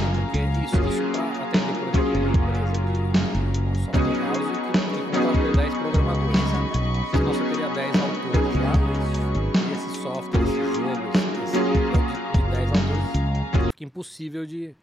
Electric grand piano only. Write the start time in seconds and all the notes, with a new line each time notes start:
Already playing: F#3 A#3 C#4 F4 G#4
0.72 F#3 A#3 C#4 F4 G#4
1.93 F#3 A#3 C#4 F4 G#4
3.93 F#3 B3 C#4 D#4 G#4
5.12 F#3 B3 C#4 D#4 G#4
7.13 F#3 B3 C#4 D#4 G#4
8.33 F#3 B3 C#4 D#4 G#4
10.33 F#3 A#3 C#4 F4 G#4
11.53 F#3 A#3 C#4 F4 G#4
13.53 F#3 A#3 C#4 F4 G#4